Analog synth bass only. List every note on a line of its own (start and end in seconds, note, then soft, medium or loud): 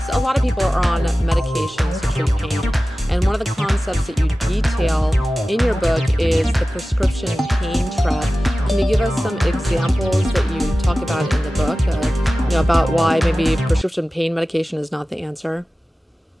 0.12 0.21 G1 loud
0.36 0.53 A#1 medium
0.60 0.90 G1 medium
0.96 1.26 A#1 loud
1.31 1.40 G1 medium
2.03 2.11 G1 loud
2.50 2.59 G2 medium
2.63 2.71 G1 loud
2.98 3.15 D1 loud
3.22 3.30 G1 loud
3.93 4.02 G1 loud
4.17 4.34 A#1 medium
4.41 4.71 G1 medium
4.77 5.07 A#1 loud
5.12 5.21 G1 loud
5.84 5.92 G1 loud
6.20 6.36 D2 medium
6.44 6.52 C2 medium
7.03 7.11 G1 loud
7.74 7.83 G1 loud
7.98 8.15 A#1 medium
8.22 8.52 G1 medium
8.58 8.88 A#1 loud
8.93 9.02 G1 medium
9.65 9.73 G1 loud
10.12 10.21 G2 loud
10.25 10.33 G1 loud
10.60 10.77 D1 loud
10.84 10.92 G1 loud
11.55 11.64 G1 loud
11.79 11.96 A#1 medium
12.03 12.33 G1 medium
12.39 12.69 A#1 loud
12.74 12.83 G1 loud
13.46 13.54 G1 loud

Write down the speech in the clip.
So a lot of people are on medications to treat pain. And one of the concepts that you detail in your book is the prescription pain trap. Can you give us some examples that you talk about in the book, uh, you know, about why maybe prescription pain medication is not the answer?